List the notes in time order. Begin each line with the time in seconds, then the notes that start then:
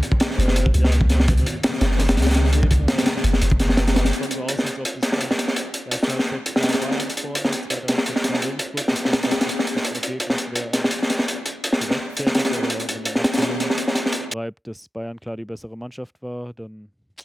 0.03 closed hi-hat
0.12 kick
0.20 snare, closed hi-hat
0.30 snare
0.38 F#1, closed hi-hat
0.48 snare
0.56 closed hi-hat
0.66 kick
0.74 C#2, closed hi-hat
0.84 snare
0.92 closed hi-hat
1.01 kick
1.09 snare, closed hi-hat
1.20 snare
1.28 kick, closed hi-hat
1.37 closed hi-hat
1.46 closed hi-hat
1.63 snare, closed hi-hat
1.73 snare
1.81 F#1, snare, closed hi-hat
1.91 snare
1.99 snare, closed hi-hat
2.09 snare, closed hi-hat
2.17 C#2, snare, closed hi-hat
2.22 snare, closed hi-hat
2.26 snare, closed hi-hat
2.31 snare, closed hi-hat
2.34 snare, closed hi-hat
2.45 snare
2.53 closed hi-hat
2.63 kick
2.71 kick, closed hi-hat
2.88 snare, closed hi-hat
2.98 snare, closed hi-hat
3.06 snare, closed hi-hat
3.17 snare
3.24 F#1, closed hi-hat
3.33 snare
3.41 F#1, closed hi-hat
3.51 kick
3.60 snare, closed hi-hat
3.69 snare
3.77 snare, closed hi-hat
3.88 snare, closed hi-hat
3.96 snare, closed hi-hat
4.05 snare, closed hi-hat
4.13 closed hi-hat
4.23 closed hi-hat
4.31 closed hi-hat
4.48 closed hi-hat
4.59 snare
4.66 closed hi-hat
4.85 closed hi-hat
5.02 snare, closed hi-hat
5.12 snare
5.21 closed hi-hat
5.31 snare
5.38 snare, closed hi-hat
5.48 snare
5.56 closed hi-hat
5.74 closed hi-hat
5.91 closed hi-hat
6.03 snare
6.10 closed hi-hat
6.19 snare
6.46 closed hi-hat
6.56 snare
6.63 snare, closed hi-hat
6.68 snare, closed hi-hat
6.73 snare, closed hi-hat
6.82 closed hi-hat
6.91 snare
7.00 closed hi-hat
7.10 closed hi-hat
7.17 closed hi-hat
7.35 closed hi-hat
7.44 snare
7.52 closed hi-hat
7.70 closed hi-hat
7.88 snare, closed hi-hat
7.98 snare
8.06 closed hi-hat
8.16 snare
8.24 snare, closed hi-hat
8.34 snare
8.42 closed hi-hat
8.59 closed hi-hat
8.77 closed hi-hat
8.88 snare
8.96 closed hi-hat
9.05 snare
9.13 snare, closed hi-hat
9.23 snare, closed hi-hat
9.31 snare, closed hi-hat
9.41 snare, closed hi-hat
9.49 closed hi-hat
9.59 snare
9.67 closed hi-hat
9.76 snare
9.85 closed hi-hat
9.95 closed hi-hat
10.03 closed hi-hat
10.20 closed hi-hat
10.30 snare
10.38 closed hi-hat
10.55 closed hi-hat
10.73 snare, closed hi-hat
10.84 snare
10.91 closed hi-hat
11.02 snare
11.10 snare, closed hi-hat
11.19 snare
11.28 closed hi-hat
11.46 closed hi-hat
11.64 closed hi-hat
11.72 snare
11.81 closed hi-hat
11.91 snare
12.17 closed hi-hat
12.26 snare
12.35 snare, closed hi-hat
12.39 snare, closed hi-hat
12.45 snare, closed hi-hat
12.53 closed hi-hat
12.63 snare
12.70 closed hi-hat
12.80 closed hi-hat
12.89 closed hi-hat
13.05 closed hi-hat
13.15 snare
13.24 snare, closed hi-hat
13.33 snare, closed hi-hat
13.38 snare, closed hi-hat
13.42 snare, closed hi-hat
13.60 snare, closed hi-hat
13.70 snare
13.78 closed hi-hat
13.88 snare
13.95 snare, closed hi-hat
14.06 snare
14.12 closed hi-hat